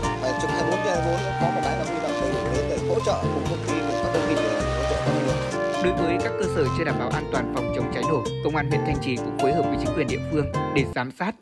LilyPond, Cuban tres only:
\new Staff \with { instrumentName = "Cuban tres" } { \time 4/4 \key bes \major \tempo 4 = 131 f'4 bes'8 ees'4 g'4 d''8~ | d''8 f'4 a'4 c''4 bes'8 | f'4 bes'8 ees'4 g'4 d''8~ | d''8 f'4 a'4 c''4 bes'8 |
r8 d''4 c''8 bes'4 a'8 r8 | r8 f''4 ees''8 d''4 c''8 r8 | }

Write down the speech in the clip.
phải trực 24 trên 24 có một cái là huy động đầy đủ đến để hỗ trợ cùng công ty cùng các đơn vị để hỗ trợ các doanh nghiệp. Đối với các cơ sở chưa đảm bảo an toàn phòng chống cháy nổ, Công an huyện Thanh Trì cũng phối hợp với chính quyền địa phương để giám sát,